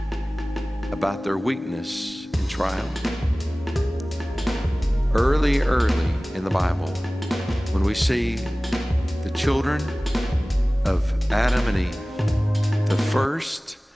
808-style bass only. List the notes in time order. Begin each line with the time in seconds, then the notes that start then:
Already playing: G#1
2.34 A#1
3.22 D#2
4.29 G#1
4.64 A#1
4.82 F1
5.18 F#1
5.71 C#2
6.51 F#2
7.66 C#2
7.84 A#1
8.02 B1
8.90 D#2
9.97 F#1
10.32 B1
10.50 F#1
10.86 G#1
11.39 F#1
12.19 G#2